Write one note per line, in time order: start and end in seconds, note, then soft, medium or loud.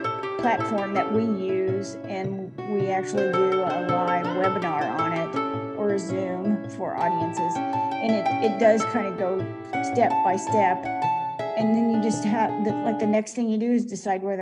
0.04 0.56 A2 medium
0.04 0.22 A4 medium
0.23 0.41 G4 loud
0.39 0.58 E4 medium
0.43 0.60 C5 medium
0.58 1.09 A2 medium
0.58 1.48 E4 medium
0.58 0.77 A4 medium
0.78 0.96 G4 medium
0.95 1.67 C#4 medium
0.95 1.49 A4 medium
1.14 1.65 A2 medium
1.49 2.03 E4 medium
1.67 2.19 A2 medium
1.67 2.21 C#4 medium
2.04 2.22 E4 medium
2.24 2.75 D3 medium
2.58 4.44 F#4 medium
2.79 3.30 D3 medium
2.79 3.65 D4 medium
3.14 3.88 C4 medium
3.14 3.34 C5 loud
3.33 3.84 D3 medium
3.33 3.50 A4 medium
3.52 3.70 A4 medium
3.67 4.22 D4 medium
3.67 3.88 C5 medium
3.89 4.40 D3 medium
3.89 4.42 C4 medium
3.89 4.06 A4 medium
4.08 4.25 A4 medium
4.23 4.42 D4 medium
4.23 4.43 C5 medium
4.44 4.95 A2 medium
4.44 4.61 A4 medium
4.62 4.80 G4 loud
4.79 5.00 E4 medium
4.79 4.99 C5 medium
4.99 5.50 A2 medium
4.99 5.89 E4 medium
4.99 5.16 A4 medium
5.16 5.34 G4 medium
5.34 6.09 C#4 medium
5.34 5.89 A4 loud
5.54 6.04 A2 medium
5.89 6.44 E4 medium
6.09 6.60 A2 medium
6.09 7.01 C#4 medium
6.45 7.21 E4 medium
6.64 7.15 A2 medium
6.98 8.81 G4 medium
6.98 7.18 A5 medium
7.20 7.70 A2 medium
7.20 8.10 E4 medium
7.37 7.55 A5 medium
7.55 8.29 C#4 medium
7.55 7.73 G5 medium
7.73 8.24 A2 medium
7.73 7.91 A5 medium
7.91 8.09 G5 loud
8.09 8.63 E4 medium
8.09 8.27 E5 loud
8.26 8.45 G5 loud
8.30 8.80 A2 medium
8.30 8.82 C#4 medium
8.44 8.63 E5 loud
8.61 9.39 E4 medium
8.61 8.81 C5 medium
8.80 9.35 A4 loud
8.84 9.34 A2 medium
9.18 11.00 G4 medium
9.39 9.89 A2 medium
9.39 10.27 E4 medium
9.73 10.48 C#4 medium
9.73 10.09 F#5 medium
9.93 10.43 A2 medium
10.10 10.45 A5 loud
10.29 10.82 E4 medium
10.47 10.99 A2 medium
10.47 11.01 C#4 medium
10.47 10.83 A5 loud
10.83 11.01 E4 medium
10.83 11.02 F#5 medium
11.02 11.54 E3 medium
11.02 11.38 A5 loud
11.39 11.59 G#4 medium
11.39 12.45 E5 loud
11.60 12.09 E3 medium
11.60 12.48 G#4 medium
11.94 12.68 D4 medium
12.13 12.63 E3 medium
12.49 13.02 G#4 medium
12.69 13.15 E3 medium
12.69 13.15 D4 medium
13.03 13.15 G#4 medium